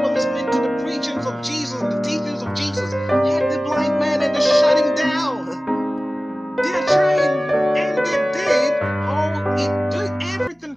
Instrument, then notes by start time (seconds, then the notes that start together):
grand piano
Already playing: C3 A#3 C4 D#4 D5 D#5 F5
0.16 C5
0.48 A#4
0.52 A#3 C4 D#4
1.16 A#2
1.81 G3 A#3 D4
2.46 G2
2.77 B4
2.92 C5
3.09 C3 G4 D5
3.41 C5
3.72 G3 D5
3.76 C4 D#4
4.20 D#5
4.36 D5
4.45 C5
4.51 D5
4.68 C5
4.73 D#4
5.03 C3
5.67 G#3 C4 D#4
6.58 B4
6.74 C5
6.87 D3 F#4 D5
7.18 C#5
7.49 D5
7.53 A3 D4 F#4
7.97 B4
8.13 C#5
8.46 B4 D5
8.81 G2
9.45 B3 D4 G4
10.40 B4